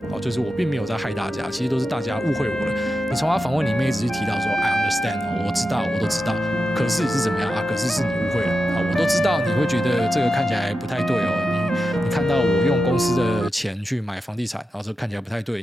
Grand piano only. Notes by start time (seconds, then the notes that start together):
0.03 G1
0.29 G2
0.53 A#3
0.81 C#4
1.05 D#4
1.31 C#4
1.57 D#4
1.84 C#4
2.09 G#1
2.34 D#2
2.59 G#3
2.86 C4
3.10 A#1
3.35 F2
3.60 G#3
3.84 C#4
4.09 F4
4.34 C#4
4.57 F4
4.81 C#4
5.06 G#3
5.31 F2
5.55 G#3
5.79 F2
6.03 A1
6.28 A2
6.53 F3
6.76 D#4
7.00 F4
7.24 D#4
7.48 F4
7.73 D#4
7.97 A#1
8.21 F2
8.45 F3
8.69 C#4
8.93 G#1
9.18 G#2
9.47 F3
9.73 C4
10.00 F4
10.25 C4
10.50 F4
10.74 C4
10.99 F3
11.23 G#2
11.47 F3
11.72 G#2
11.95 A#1
12.19 F2
12.43 F3
12.67 D4
12.92 F4
13.18 D4
13.42 F4